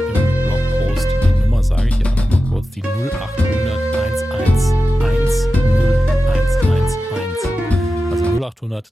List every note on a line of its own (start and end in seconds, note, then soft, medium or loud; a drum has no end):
0.00 0.11 D#2 medium
0.00 0.15 A#4 medium
0.00 0.17 A#4 medium
0.00 1.02 A#4 medium
0.00 0.14 C5 medium
0.05 darbuka ka soft
0.14 1.19 F1 loud
0.14 0.95 C5 medium
0.14 0.94 C5 medium
0.14 0.92 C5 medium
0.14 riq medium
0.14 darbuka dum medium
0.29 riq soft
0.29 darbuka ka soft
0.44 darbuka ka soft
0.56 riq soft
0.69 riq soft
0.69 darbuka ka soft
0.82 riq soft
0.82 darbuka ka soft
0.88 1.02 C#5 medium
0.93 1.45 C5 medium
0.93 1.46 C5 medium
0.93 2.02 C5 medium
0.93 darbuka tek medium
1.09 riq soft
1.09 darbuka ka soft
1.22 2.27 F1 medium
1.22 riq medium
1.22 darbuka dum medium
1.36 riq soft
1.64 riq soft
1.64 darbuka ka soft
1.77 riq soft
1.77 darbuka tek soft
1.91 riq medium
1.91 darbuka ka medium
2.04 riq medium
2.04 darbuka tek medium
2.17 riq medium
2.17 darbuka ka medium
2.30 2.55 F1 medium
2.30 riq medium
2.30 darbuka dum medium
2.45 riq soft
2.45 darbuka ka soft
2.72 riq soft
2.84 3.40 C#5 medium
2.84 3.43 C#5 medium
2.84 3.35 C#5 medium
2.84 riq soft
2.84 darbuka ka soft
2.98 riq soft
3.12 3.36 A1 medium
3.12 riq soft
3.12 darbuka tek medium
3.37 4.43 D#2 medium
3.37 4.46 C5 medium
3.37 3.52 C5 medium
3.37 4.48 C5 loud
3.37 riq medium
3.37 darbuka dum medium
3.44 4.51 A#4 medium
3.52 4.58 C5 medium
3.52 riq soft
3.52 darbuka ka soft
3.65 riq soft
3.65 darbuka ka soft
3.80 riq soft
3.93 riq medium
3.93 darbuka tek medium
4.08 darbuka ka soft
4.21 darbuka ka soft
4.35 darbuka ka soft
4.39 5.68 F#4 medium
4.45 5.51 F1 loud
4.45 5.06 A4 medium
4.45 5.02 A4 medium
4.45 5.01 A4 medium
4.45 riq medium
4.45 darbuka dum medium
4.60 riq soft
4.88 riq soft
5.00 5.50 A#4 medium
5.00 6.13 A#4 medium
5.00 5.55 A#4 medium
5.00 riq soft
5.00 darbuka ka soft
5.14 riq soft
5.26 riq soft
5.54 6.58 F1 loud
5.54 6.09 C5 loud
5.54 6.04 C5 medium
5.54 5.80 C5 medium
5.54 riq medium
5.54 darbuka dum medium
5.68 riq soft
5.68 darbuka ka soft
5.80 6.14 C5 medium
5.80 riq soft
5.80 darbuka ka soft
5.94 riq soft
6.08 6.41 C#5 medium
6.08 6.34 C#5 medium
6.08 6.14 D#5 medium
6.08 riq soft
6.08 darbuka tek medium
6.13 6.36 C#5 medium
6.24 darbuka ka soft
6.34 6.62 C5 loud
6.34 6.55 C5 medium
6.34 7.40 C5 medium
6.34 darbuka ka soft
6.50 darbuka ka soft
6.58 6.64 A#4 medium
6.58 6.66 A#4 medium
6.62 6.87 F1 medium
6.62 7.22 A4 medium
6.62 7.17 A4 medium
6.62 riq medium
6.62 darbuka dum medium
6.76 riq soft
7.03 riq soft
7.16 7.43 A#4 medium
7.16 8.29 A#4 medium
7.16 7.64 A#4 medium
7.16 riq soft
7.16 darbuka ka soft
7.30 riq soft
7.42 7.68 A1 medium
7.42 7.59 F#4 medium
7.42 7.64 F#4 medium
7.42 riq soft
7.42 darbuka tek medium
7.58 7.66 F4 medium
7.58 7.71 F4 medium
7.64 7.74 D#4 medium
7.64 7.71 F#4 soft
7.70 8.38 D#2 medium
7.70 8.38 F4 medium
7.70 riq medium
7.70 darbuka dum medium
7.84 riq soft
7.84 darbuka ka soft
7.97 riq soft
7.97 darbuka ka soft
8.11 riq soft
8.24 riq medium
8.24 darbuka tek medium